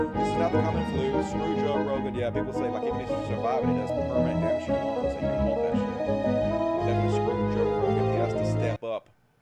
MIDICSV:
0, 0, Header, 1, 12, 480
1, 0, Start_track
1, 0, Key_signature, 5, "minor"
1, 0, Tempo, 399734
1, 168, Time_signature, 6, 3, 24, 8
1, 3054, Tempo, 356083
1, 5934, Tempo, 349243
1, 11543, End_track
2, 0, Start_track
2, 0, Title_t, "Flute"
2, 0, Program_c, 0, 73
2, 171, Note_on_c, 0, 80, 66
2, 533, Note_on_c, 0, 78, 57
2, 551, Note_off_c, 0, 80, 0
2, 640, Note_on_c, 0, 80, 62
2, 658, Note_off_c, 0, 78, 0
2, 875, Note_off_c, 0, 80, 0
2, 892, Note_on_c, 0, 82, 55
2, 971, Note_off_c, 0, 82, 0
2, 1248, Note_on_c, 0, 80, 50
2, 1361, Note_off_c, 0, 80, 0
2, 1366, Note_on_c, 0, 79, 45
2, 1607, Note_on_c, 0, 80, 48
2, 1625, Note_off_c, 0, 79, 0
2, 2342, Note_off_c, 0, 80, 0
2, 11543, End_track
3, 0, Start_track
3, 0, Title_t, "Violin section"
3, 0, Program_c, 1, 48
3, 182, Note_on_c, 1, 80, 72
3, 501, Note_off_c, 1, 80, 0
3, 526, Note_on_c, 1, 78, 61
3, 637, Note_off_c, 1, 78, 0
3, 644, Note_on_c, 1, 80, 66
3, 876, Note_on_c, 1, 82, 68
3, 877, Note_off_c, 1, 80, 0
3, 1236, Note_off_c, 1, 82, 0
3, 1258, Note_on_c, 1, 80, 55
3, 1368, Note_off_c, 1, 80, 0
3, 1372, Note_on_c, 1, 79, 53
3, 1609, Note_off_c, 1, 79, 0
3, 1610, Note_on_c, 1, 80, 53
3, 2329, Note_off_c, 1, 80, 0
3, 3060, Note_on_c, 1, 80, 39
3, 5884, Note_off_c, 1, 80, 0
3, 5944, Note_on_c, 1, 80, 47
3, 8761, Note_off_c, 1, 80, 0
3, 8810, Note_on_c, 1, 80, 51
3, 9035, Note_off_c, 1, 80, 0
3, 9049, Note_on_c, 1, 77, 51
3, 9290, Note_off_c, 1, 77, 0
3, 9293, Note_on_c, 1, 80, 48
3, 9530, Note_on_c, 1, 77, 50
3, 9531, Note_off_c, 1, 80, 0
3, 9763, Note_on_c, 1, 80, 44
3, 9770, Note_off_c, 1, 77, 0
3, 9990, Note_off_c, 1, 80, 0
3, 10011, Note_on_c, 1, 77, 45
3, 10240, Note_on_c, 1, 75, 45
3, 10252, Note_off_c, 1, 77, 0
3, 10468, Note_off_c, 1, 75, 0
3, 10496, Note_on_c, 1, 77, 47
3, 10732, Note_off_c, 1, 77, 0
3, 10737, Note_on_c, 1, 75, 49
3, 10974, Note_off_c, 1, 75, 0
3, 10979, Note_on_c, 1, 77, 50
3, 11217, Note_off_c, 1, 77, 0
3, 11218, Note_on_c, 1, 75, 43
3, 11441, Note_off_c, 1, 75, 0
3, 11456, Note_on_c, 1, 77, 43
3, 11543, Note_off_c, 1, 77, 0
3, 11543, End_track
4, 0, Start_track
4, 0, Title_t, "Violin section"
4, 0, Program_c, 2, 48
4, 177, Note_on_c, 2, 68, 67
4, 498, Note_off_c, 2, 68, 0
4, 526, Note_on_c, 2, 66, 55
4, 639, Note_off_c, 2, 66, 0
4, 649, Note_on_c, 2, 68, 52
4, 874, Note_on_c, 2, 70, 51
4, 875, Note_off_c, 2, 68, 0
4, 1231, Note_on_c, 2, 68, 43
4, 1236, Note_off_c, 2, 70, 0
4, 1355, Note_off_c, 2, 68, 0
4, 1356, Note_on_c, 2, 67, 54
4, 1585, Note_on_c, 2, 68, 51
4, 1596, Note_off_c, 2, 67, 0
4, 2316, Note_off_c, 2, 68, 0
4, 3067, Note_on_c, 2, 75, 41
4, 4463, Note_off_c, 2, 75, 0
4, 4535, Note_on_c, 2, 76, 50
4, 7377, Note_on_c, 2, 75, 55
4, 7383, Note_off_c, 2, 76, 0
4, 8786, Note_off_c, 2, 75, 0
4, 8825, Note_on_c, 2, 75, 56
4, 9043, Note_off_c, 2, 75, 0
4, 9058, Note_on_c, 2, 77, 48
4, 9294, Note_off_c, 2, 77, 0
4, 9306, Note_on_c, 2, 75, 39
4, 9531, Note_on_c, 2, 77, 44
4, 9537, Note_off_c, 2, 75, 0
4, 9763, Note_on_c, 2, 75, 42
4, 9770, Note_off_c, 2, 77, 0
4, 9990, Note_off_c, 2, 75, 0
4, 10002, Note_on_c, 2, 77, 49
4, 10232, Note_off_c, 2, 77, 0
4, 10249, Note_on_c, 2, 77, 52
4, 10473, Note_off_c, 2, 77, 0
4, 10495, Note_on_c, 2, 75, 46
4, 10732, Note_off_c, 2, 75, 0
4, 10745, Note_on_c, 2, 77, 42
4, 10978, Note_off_c, 2, 77, 0
4, 10995, Note_on_c, 2, 75, 44
4, 11225, Note_off_c, 2, 75, 0
4, 11232, Note_on_c, 2, 77, 41
4, 11449, Note_off_c, 2, 77, 0
4, 11480, Note_on_c, 2, 75, 44
4, 11543, Note_off_c, 2, 75, 0
4, 11543, End_track
5, 0, Start_track
5, 0, Title_t, "Cor anglais"
5, 0, Program_c, 3, 69
5, 641, Note_on_c, 3, 71, 54
5, 721, Note_off_c, 3, 71, 0
5, 1358, Note_on_c, 3, 70, 41
5, 1443, Note_off_c, 3, 70, 0
5, 2099, Note_on_c, 3, 71, 40
5, 2183, Note_off_c, 3, 71, 0
5, 2832, Note_on_c, 3, 71, 40
5, 2912, Note_off_c, 3, 71, 0
5, 11543, End_track
6, 0, Start_track
6, 0, Title_t, "Clarinet"
6, 0, Program_c, 4, 71
6, 636, Note_on_c, 4, 63, 53
6, 718, Note_off_c, 4, 63, 0
6, 1368, Note_on_c, 4, 63, 44
6, 1450, Note_off_c, 4, 63, 0
6, 2102, Note_on_c, 4, 63, 44
6, 2185, Note_off_c, 4, 63, 0
6, 2829, Note_on_c, 4, 63, 39
6, 2909, Note_off_c, 4, 63, 0
6, 11543, End_track
7, 0, Start_track
7, 0, Title_t, "Viola section"
7, 0, Program_c, 5, 48
7, 168, Note_on_c, 5, 59, 55
7, 168, Note_on_c, 5, 63, 52
7, 261, Note_off_c, 5, 63, 0
7, 262, Note_off_c, 5, 59, 0
7, 406, Note_on_c, 5, 59, 48
7, 406, Note_on_c, 5, 63, 49
7, 499, Note_off_c, 5, 59, 0
7, 499, Note_off_c, 5, 63, 0
7, 637, Note_on_c, 5, 63, 42
7, 638, Note_on_c, 5, 59, 42
7, 731, Note_off_c, 5, 63, 0
7, 732, Note_off_c, 5, 59, 0
7, 868, Note_on_c, 5, 63, 43
7, 870, Note_on_c, 5, 55, 45
7, 964, Note_off_c, 5, 63, 0
7, 966, Note_off_c, 5, 55, 0
7, 1113, Note_on_c, 5, 55, 40
7, 1116, Note_on_c, 5, 63, 44
7, 1209, Note_off_c, 5, 55, 0
7, 1212, Note_off_c, 5, 63, 0
7, 1357, Note_on_c, 5, 55, 38
7, 1362, Note_on_c, 5, 63, 38
7, 1453, Note_off_c, 5, 55, 0
7, 1458, Note_off_c, 5, 63, 0
7, 1606, Note_on_c, 5, 59, 43
7, 1606, Note_on_c, 5, 63, 38
7, 1702, Note_off_c, 5, 59, 0
7, 1702, Note_off_c, 5, 63, 0
7, 1847, Note_on_c, 5, 63, 37
7, 1850, Note_on_c, 5, 59, 36
7, 1943, Note_off_c, 5, 63, 0
7, 1946, Note_off_c, 5, 59, 0
7, 2096, Note_on_c, 5, 63, 34
7, 2097, Note_on_c, 5, 59, 36
7, 2193, Note_off_c, 5, 59, 0
7, 2193, Note_off_c, 5, 63, 0
7, 2338, Note_on_c, 5, 59, 34
7, 2340, Note_on_c, 5, 63, 32
7, 2434, Note_off_c, 5, 59, 0
7, 2436, Note_off_c, 5, 63, 0
7, 2572, Note_on_c, 5, 59, 34
7, 2573, Note_on_c, 5, 63, 34
7, 2668, Note_off_c, 5, 59, 0
7, 2669, Note_off_c, 5, 63, 0
7, 2817, Note_on_c, 5, 63, 34
7, 2822, Note_on_c, 5, 59, 34
7, 2910, Note_off_c, 5, 63, 0
7, 2914, Note_off_c, 5, 59, 0
7, 3055, Note_on_c, 5, 63, 52
7, 3282, Note_off_c, 5, 63, 0
7, 3541, Note_on_c, 5, 71, 37
7, 3639, Note_off_c, 5, 71, 0
7, 3781, Note_on_c, 5, 63, 45
7, 4009, Note_off_c, 5, 63, 0
7, 4021, Note_on_c, 5, 68, 39
7, 4119, Note_off_c, 5, 68, 0
7, 4502, Note_on_c, 5, 59, 50
7, 4727, Note_off_c, 5, 59, 0
7, 4987, Note_on_c, 5, 68, 38
7, 5081, Note_off_c, 5, 68, 0
7, 5224, Note_on_c, 5, 59, 43
7, 5443, Note_off_c, 5, 59, 0
7, 5457, Note_on_c, 5, 64, 38
7, 5553, Note_off_c, 5, 64, 0
7, 5935, Note_on_c, 5, 61, 59
7, 6160, Note_off_c, 5, 61, 0
7, 6415, Note_on_c, 5, 68, 36
7, 6511, Note_off_c, 5, 68, 0
7, 6664, Note_on_c, 5, 61, 59
7, 6882, Note_off_c, 5, 61, 0
7, 6903, Note_on_c, 5, 64, 45
7, 6996, Note_off_c, 5, 64, 0
7, 7381, Note_on_c, 5, 59, 61
7, 7598, Note_off_c, 5, 59, 0
7, 7850, Note_on_c, 5, 68, 38
7, 7946, Note_off_c, 5, 68, 0
7, 8091, Note_on_c, 5, 59, 58
7, 8313, Note_off_c, 5, 59, 0
7, 8344, Note_on_c, 5, 63, 55
7, 8437, Note_off_c, 5, 63, 0
7, 8822, Note_on_c, 5, 68, 49
7, 9041, Note_off_c, 5, 68, 0
7, 9061, Note_on_c, 5, 71, 47
7, 9290, Note_on_c, 5, 68, 42
7, 9296, Note_off_c, 5, 71, 0
7, 9530, Note_off_c, 5, 68, 0
7, 9530, Note_on_c, 5, 71, 45
7, 9767, Note_on_c, 5, 68, 43
7, 9770, Note_off_c, 5, 71, 0
7, 9993, Note_off_c, 5, 68, 0
7, 10008, Note_on_c, 5, 71, 45
7, 10251, Note_off_c, 5, 71, 0
7, 10254, Note_on_c, 5, 69, 53
7, 10476, Note_off_c, 5, 69, 0
7, 10489, Note_on_c, 5, 72, 44
7, 10725, Note_on_c, 5, 69, 45
7, 10729, Note_off_c, 5, 72, 0
7, 10968, Note_off_c, 5, 69, 0
7, 10971, Note_on_c, 5, 72, 41
7, 11213, Note_off_c, 5, 72, 0
7, 11219, Note_on_c, 5, 69, 42
7, 11442, Note_off_c, 5, 69, 0
7, 11455, Note_on_c, 5, 72, 45
7, 11543, Note_off_c, 5, 72, 0
7, 11543, End_track
8, 0, Start_track
8, 0, Title_t, "Bassoon"
8, 0, Program_c, 6, 70
8, 634, Note_on_c, 6, 51, 54
8, 717, Note_off_c, 6, 51, 0
8, 1356, Note_on_c, 6, 55, 40
8, 1442, Note_off_c, 6, 55, 0
8, 2088, Note_on_c, 6, 56, 41
8, 2176, Note_off_c, 6, 56, 0
8, 2818, Note_on_c, 6, 56, 39
8, 2902, Note_off_c, 6, 56, 0
8, 3050, Note_on_c, 6, 59, 55
8, 3394, Note_off_c, 6, 59, 0
8, 3432, Note_on_c, 6, 58, 50
8, 3485, Note_off_c, 6, 58, 0
8, 3546, Note_on_c, 6, 59, 53
8, 3655, Note_off_c, 6, 59, 0
8, 3788, Note_on_c, 6, 61, 62
8, 3951, Note_off_c, 6, 61, 0
8, 4168, Note_on_c, 6, 59, 51
8, 4272, Note_on_c, 6, 58, 54
8, 4292, Note_off_c, 6, 59, 0
8, 4505, Note_on_c, 6, 59, 63
8, 4525, Note_off_c, 6, 58, 0
8, 4864, Note_off_c, 6, 59, 0
8, 4876, Note_on_c, 6, 63, 60
8, 4983, Note_on_c, 6, 61, 53
8, 5004, Note_off_c, 6, 63, 0
8, 5211, Note_off_c, 6, 61, 0
8, 5219, Note_on_c, 6, 63, 69
8, 5568, Note_off_c, 6, 63, 0
8, 5579, Note_on_c, 6, 64, 61
8, 5684, Note_off_c, 6, 64, 0
8, 5692, Note_on_c, 6, 63, 60
8, 5800, Note_off_c, 6, 63, 0
8, 5944, Note_on_c, 6, 61, 65
8, 6295, Note_off_c, 6, 61, 0
8, 6321, Note_on_c, 6, 59, 57
8, 6369, Note_off_c, 6, 59, 0
8, 6426, Note_on_c, 6, 61, 60
8, 6531, Note_off_c, 6, 61, 0
8, 6684, Note_on_c, 6, 63, 65
8, 7036, Note_on_c, 6, 61, 62
8, 7056, Note_off_c, 6, 63, 0
8, 7136, Note_off_c, 6, 61, 0
8, 7144, Note_on_c, 6, 58, 61
8, 7388, Note_on_c, 6, 59, 63
8, 7409, Note_off_c, 6, 58, 0
8, 7733, Note_off_c, 6, 59, 0
8, 7742, Note_on_c, 6, 63, 65
8, 7844, Note_off_c, 6, 63, 0
8, 7852, Note_on_c, 6, 61, 65
8, 8071, Note_off_c, 6, 61, 0
8, 8080, Note_on_c, 6, 63, 71
8, 8447, Note_on_c, 6, 64, 63
8, 8468, Note_off_c, 6, 63, 0
8, 8552, Note_off_c, 6, 64, 0
8, 8561, Note_on_c, 6, 64, 70
8, 8806, Note_on_c, 6, 65, 63
8, 8827, Note_off_c, 6, 64, 0
8, 9283, Note_off_c, 6, 65, 0
8, 9291, Note_on_c, 6, 68, 72
8, 9525, Note_on_c, 6, 71, 76
8, 9546, Note_off_c, 6, 68, 0
8, 9888, Note_off_c, 6, 71, 0
8, 9899, Note_on_c, 6, 70, 73
8, 10009, Note_on_c, 6, 68, 70
8, 10029, Note_off_c, 6, 70, 0
8, 10249, Note_on_c, 6, 67, 67
8, 10270, Note_off_c, 6, 68, 0
8, 10718, Note_off_c, 6, 67, 0
8, 10726, Note_on_c, 6, 65, 60
8, 10835, Note_off_c, 6, 65, 0
8, 10979, Note_on_c, 6, 63, 67
8, 11450, Note_off_c, 6, 63, 0
8, 11543, End_track
9, 0, Start_track
9, 0, Title_t, "French horn section"
9, 0, Program_c, 7, 60
9, 176, Note_on_c, 7, 56, 69
9, 497, Note_off_c, 7, 56, 0
9, 523, Note_on_c, 7, 54, 55
9, 636, Note_off_c, 7, 54, 0
9, 642, Note_on_c, 7, 56, 55
9, 871, Note_off_c, 7, 56, 0
9, 886, Note_on_c, 7, 58, 61
9, 1233, Note_on_c, 7, 56, 46
9, 1241, Note_off_c, 7, 58, 0
9, 1353, Note_off_c, 7, 56, 0
9, 1366, Note_on_c, 7, 55, 43
9, 1602, Note_off_c, 7, 55, 0
9, 1608, Note_on_c, 7, 56, 54
9, 2328, Note_off_c, 7, 56, 0
9, 11543, End_track
10, 0, Start_track
10, 0, Title_t, "Cello section"
10, 0, Program_c, 8, 48
10, 176, Note_on_c, 8, 44, 55
10, 268, Note_off_c, 8, 44, 0
10, 409, Note_on_c, 8, 44, 51
10, 501, Note_off_c, 8, 44, 0
10, 639, Note_on_c, 8, 44, 53
10, 733, Note_off_c, 8, 44, 0
10, 879, Note_on_c, 8, 39, 53
10, 974, Note_off_c, 8, 39, 0
10, 1121, Note_on_c, 8, 39, 47
10, 1216, Note_off_c, 8, 39, 0
10, 1358, Note_on_c, 8, 39, 41
10, 1454, Note_off_c, 8, 39, 0
10, 1606, Note_on_c, 8, 44, 42
10, 1702, Note_off_c, 8, 44, 0
10, 1853, Note_on_c, 8, 44, 37
10, 1949, Note_off_c, 8, 44, 0
10, 2101, Note_on_c, 8, 44, 40
10, 2197, Note_off_c, 8, 44, 0
10, 2339, Note_on_c, 8, 44, 42
10, 2435, Note_off_c, 8, 44, 0
10, 2578, Note_on_c, 8, 44, 40
10, 2674, Note_off_c, 8, 44, 0
10, 2819, Note_on_c, 8, 44, 35
10, 2912, Note_off_c, 8, 44, 0
10, 3053, Note_on_c, 8, 44, 50
10, 3151, Note_off_c, 8, 44, 0
10, 3545, Note_on_c, 8, 44, 37
10, 3642, Note_off_c, 8, 44, 0
10, 3792, Note_on_c, 8, 44, 51
10, 3888, Note_off_c, 8, 44, 0
10, 4030, Note_on_c, 8, 44, 36
10, 4127, Note_off_c, 8, 44, 0
10, 4515, Note_on_c, 8, 40, 55
10, 4609, Note_off_c, 8, 40, 0
10, 4998, Note_on_c, 8, 40, 38
10, 5090, Note_off_c, 8, 40, 0
10, 5225, Note_on_c, 8, 40, 55
10, 5319, Note_off_c, 8, 40, 0
10, 5467, Note_on_c, 8, 40, 41
10, 5560, Note_off_c, 8, 40, 0
10, 5932, Note_on_c, 8, 37, 58
10, 6030, Note_off_c, 8, 37, 0
10, 6415, Note_on_c, 8, 37, 42
10, 6511, Note_off_c, 8, 37, 0
10, 6650, Note_on_c, 8, 37, 61
10, 6747, Note_off_c, 8, 37, 0
10, 6893, Note_on_c, 8, 37, 45
10, 6989, Note_off_c, 8, 37, 0
10, 7363, Note_on_c, 8, 44, 60
10, 7460, Note_off_c, 8, 44, 0
10, 7845, Note_on_c, 8, 44, 45
10, 7942, Note_off_c, 8, 44, 0
10, 8082, Note_on_c, 8, 44, 59
10, 8180, Note_off_c, 8, 44, 0
10, 8322, Note_on_c, 8, 44, 46
10, 8419, Note_off_c, 8, 44, 0
10, 8805, Note_on_c, 8, 44, 59
10, 9442, Note_off_c, 8, 44, 0
10, 9532, Note_on_c, 8, 44, 58
10, 10168, Note_off_c, 8, 44, 0
10, 10260, Note_on_c, 8, 45, 54
10, 10889, Note_off_c, 8, 45, 0
10, 10974, Note_on_c, 8, 45, 54
10, 11543, Note_off_c, 8, 45, 0
10, 11543, End_track
11, 0, Start_track
11, 0, Title_t, "Timpani"
11, 0, Program_c, 10, 47
11, 178, Note_on_c, 10, 44, 60
11, 830, Note_off_c, 10, 44, 0
11, 11543, End_track
12, 0, Start_track
12, 0, Title_t, "Double bass section"
12, 0, Program_c, 11, 48
12, 176, Note_on_c, 11, 32, 54
12, 268, Note_off_c, 11, 32, 0
12, 409, Note_on_c, 11, 32, 54
12, 501, Note_off_c, 11, 32, 0
12, 645, Note_on_c, 11, 32, 51
12, 738, Note_off_c, 11, 32, 0
12, 876, Note_on_c, 11, 39, 51
12, 972, Note_off_c, 11, 39, 0
12, 1117, Note_on_c, 11, 39, 50
12, 1213, Note_off_c, 11, 39, 0
12, 1359, Note_on_c, 11, 39, 43
12, 1455, Note_off_c, 11, 39, 0
12, 1603, Note_on_c, 11, 32, 45
12, 1699, Note_off_c, 11, 32, 0
12, 1855, Note_on_c, 11, 32, 43
12, 1951, Note_off_c, 11, 32, 0
12, 2095, Note_on_c, 11, 32, 39
12, 2191, Note_off_c, 11, 32, 0
12, 2337, Note_on_c, 11, 32, 43
12, 2434, Note_off_c, 11, 32, 0
12, 2581, Note_on_c, 11, 32, 39
12, 2678, Note_off_c, 11, 32, 0
12, 2819, Note_on_c, 11, 32, 39
12, 2912, Note_off_c, 11, 32, 0
12, 3050, Note_on_c, 11, 32, 47
12, 3148, Note_off_c, 11, 32, 0
12, 3552, Note_on_c, 11, 32, 40
12, 3648, Note_off_c, 11, 32, 0
12, 3799, Note_on_c, 11, 32, 49
12, 3894, Note_off_c, 11, 32, 0
12, 4043, Note_on_c, 11, 32, 38
12, 4137, Note_off_c, 11, 32, 0
12, 4524, Note_on_c, 11, 28, 48
12, 4616, Note_off_c, 11, 28, 0
12, 4991, Note_on_c, 11, 28, 42
12, 5084, Note_off_c, 11, 28, 0
12, 5226, Note_on_c, 11, 28, 50
12, 5319, Note_off_c, 11, 28, 0
12, 5463, Note_on_c, 11, 28, 39
12, 5557, Note_off_c, 11, 28, 0
12, 5947, Note_on_c, 11, 37, 52
12, 6042, Note_off_c, 11, 37, 0
12, 6429, Note_on_c, 11, 37, 43
12, 6522, Note_off_c, 11, 37, 0
12, 6665, Note_on_c, 11, 37, 57
12, 6758, Note_off_c, 11, 37, 0
12, 6903, Note_on_c, 11, 37, 44
12, 6996, Note_off_c, 11, 37, 0
12, 7373, Note_on_c, 11, 32, 55
12, 7468, Note_off_c, 11, 32, 0
12, 7853, Note_on_c, 11, 32, 41
12, 7948, Note_off_c, 11, 32, 0
12, 8081, Note_on_c, 11, 32, 63
12, 8178, Note_off_c, 11, 32, 0
12, 8333, Note_on_c, 11, 32, 50
12, 8428, Note_off_c, 11, 32, 0
12, 8817, Note_on_c, 11, 32, 58
12, 9449, Note_off_c, 11, 32, 0
12, 9536, Note_on_c, 11, 32, 52
12, 10170, Note_off_c, 11, 32, 0
12, 10256, Note_on_c, 11, 33, 60
12, 10887, Note_off_c, 11, 33, 0
12, 10969, Note_on_c, 11, 33, 51
12, 11543, Note_off_c, 11, 33, 0
12, 11543, End_track
0, 0, End_of_file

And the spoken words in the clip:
This is not the common flu. Screw Joe Rogan. Yeah, people say, like, even if you survive it, it does permanent damage to your lungs, so you don't want that shit. Yeah, definitely screw Joe Rogan. He has to step up